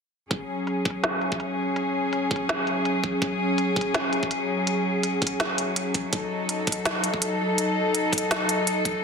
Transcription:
0.30 9.04 F#3 medium
0.30 6.08 C#4 medium
0.30 6.11 G#4 medium
0.30 kick loud
0.30 closed hi-hat medium
0.67 closed hi-hat medium
0.85 kick medium
0.85 closed hi-hat soft
0.90 closed hi-hat medium
1.04 snare loud
1.04 closed hi-hat medium
1.22 closed hi-hat medium
1.32 kick medium
1.40 closed hi-hat medium
1.76 closed hi-hat medium
2.13 closed hi-hat medium
2.31 kick loud
2.31 closed hi-hat soft
2.36 closed hi-hat medium
2.49 snare loud
2.49 closed hi-hat medium
2.67 closed hi-hat medium
2.85 closed hi-hat medium
3.04 kick medium
3.04 closed hi-hat soft
3.22 kick loud
3.22 closed hi-hat medium
3.58 closed hi-hat medium
3.76 kick loud
3.76 closed hi-hat soft
3.81 closed hi-hat medium
3.94 snare loud
3.94 closed hi-hat medium
4.13 closed hi-hat medium
4.23 kick medium
4.31 closed hi-hat medium
4.67 closed hi-hat medium
5.03 closed hi-hat medium
5.22 kick medium
5.22 closed hi-hat soft
5.27 closed hi-hat medium
5.40 snare loud
5.40 closed hi-hat medium
5.58 closed hi-hat medium
5.76 closed hi-hat medium
5.94 kick medium
5.94 closed hi-hat soft
6.12 9.04 D#4 medium
6.12 9.04 A4 medium
6.12 kick loud
6.12 closed hi-hat medium
6.49 closed hi-hat medium
6.67 kick loud
6.67 closed hi-hat soft
6.72 closed hi-hat medium
6.85 snare loud
6.85 closed hi-hat medium
7.04 closed hi-hat medium
7.14 kick medium
7.22 closed hi-hat medium
7.58 closed hi-hat medium
7.95 closed hi-hat medium
8.13 kick medium
8.13 closed hi-hat soft
8.18 closed hi-hat medium
8.31 snare loud
8.31 closed hi-hat medium
8.49 closed hi-hat medium
8.67 closed hi-hat medium
8.85 kick medium
8.85 closed hi-hat soft

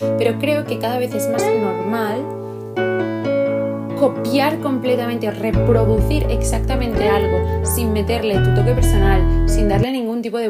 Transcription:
0.00 0.65 A2 medium
0.00 1.11 C#4 medium
0.00 0.43 E4 loud
0.66 1.33 A2 medium
1.11 3.24 C#4 medium
1.34 2.08 A2 medium
1.38 2.76 A4 loud
1.81 2.76 G4 soft
2.08 2.77 A2 medium
2.76 3.45 A2 medium
2.76 2.99 F#4 medium
2.99 3.22 E4 medium
3.23 3.89 E3 soft
3.23 4.63 C#4 medium
3.46 4.15 A2 medium
3.90 4.59 E3 medium
4.15 4.84 A2 medium
4.59 8.34 E3 soft
4.85 5.51 A2 medium
5.29 5.55 E4 medium
5.53 5.92 A1 loud
5.53 6.22 A2 medium
5.53 6.67 C#4 medium
5.53 5.98 G4 soft
5.53 6.95 A4 medium
5.98 6.82 A1 medium
5.98 7.35 G4 soft
6.24 6.91 A2 medium
6.69 8.31 C#4 soft
6.92 8.16 E2 medium
6.92 7.62 A2 medium
6.96 8.35 A4 loud
7.37 8.30 G4 medium
7.63 8.07 G2 medium
8.08 8.32 F#2 medium
8.33 8.72 E1 medium
8.33 9.01 E2 medium
8.33 8.57 F#4 medium
8.59 8.81 E4 medium
8.78 9.61 E1 medium
8.83 9.83 E4 loud
9.02 9.71 E2 medium
9.48 9.83 G#3 medium
9.72 9.83 B1 medium
9.72 9.83 E2 medium

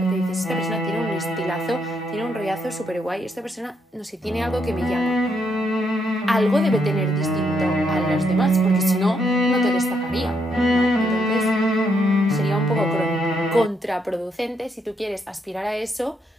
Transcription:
0.00 0.47 F#3 medium
0.48 2.70 E3 medium
4.24 4.81 E2 soft
4.82 5.30 B3 medium
5.30 6.22 A3 medium
6.23 6.72 G3 medium
6.72 7.21 D3 medium
7.21 8.11 F#2 soft
7.21 8.15 D#3 medium
8.14 9.19 F#3 medium
9.19 10.09 B3 medium
10.10 10.51 E2 soft
10.53 10.95 B3 medium
10.96 11.87 A3 medium
11.87 12.33 G3 medium
12.30 12.76 D3 medium
12.75 13.65 E3 medium

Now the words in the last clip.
o que dices, esta persona tiene un estilazo, tiene un rollazo súper guay, esta persona, no sé, tiene algo que me llama. Algo debe tener distinto a los demás, porque si no, no te destacaría, ¿no? Entonces, sería un poco contraproducente si tú quieres aspirar a eso,